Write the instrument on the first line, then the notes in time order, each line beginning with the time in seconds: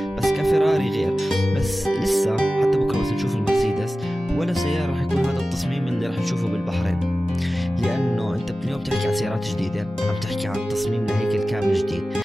nylon-string guitar
Already playing: G2 G3 D4 G4
0.23 D3 G4
0.77 G3
1.04 C4
1.18 D4
1.31 G2 A#4
1.59 A#3
1.85 G3 G4
2.13 D4
2.38 D3 G4
2.93 G3 F4
3.22 D4
3.47 A#2 G4
3.76 C4
4.02 F3
4.29 D4
4.55 F2 F4
5.09 F3 G#4
5.16 G4
5.24 G#4
5.39 A#4
5.63 A#2 D4
5.91 C4
6.17 F3
6.46 D4
6.72 F2
7.01 C4
7.28 C3
7.55 A#2
7.82 G#2 F3 G#3 C4 G#4
8.38 F3
8.66 C4
8.91 G#2 G#4
9.22 G#3
9.48 F3
9.98 G#2 C5
10.29 C4
10.54 G#3 G#4
10.85 F4
11.08 G#2 G#4
11.38 C4
11.62 G#3 G4
11.91 C4
12.15 A#2 G#4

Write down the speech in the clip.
بس كفراري غير. بس لسه حتى بكرة بس نشوف المرسيدس. ولا سيارة راح يكون هذا التصميم اللي راح نشوفه بالبحرين. لأنه أنت اليوم تحكي عن سيارات جديدة عم تحكي عن تصميم لهيكل كامل جديد.